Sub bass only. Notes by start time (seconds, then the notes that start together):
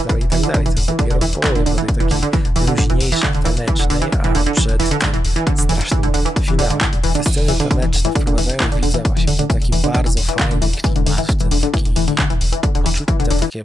0.21 E1
0.32 E1
0.66 E1
0.77 E1
1.11 E1
1.21 E1
1.55 E1
1.66 E1
2.00 E1
2.11 E1
2.45 E1
2.56 E1
2.90 E1
3.01 E1
3.34 E1
3.45 E1
3.79 E1
3.90 E1
4.24 E1
4.35 E1
4.69 E1
4.80 E1
5.13 E1
5.24 E1
5.58 E1
5.69 E1
6.03 E1
6.14 E1
6.48 E1
6.59 E1
6.93 E1
7.04 E1
7.38 E1
7.48 E1
7.82 E1
7.93 E1
8.27 E1
8.38 E1
8.72 E1
8.83 E1
9.17 E1
9.27 E1
9.61 E1
9.72 E1
10.06 E1
10.17 E1
10.51 E1
10.62 E1
10.96 E1
11.06 E1
11.40 E1
11.51 E1
11.85 E1
11.96 E1
12.30 E1
12.41 E1
12.75 E1
12.86 E1
13.19 E1
13.30 E1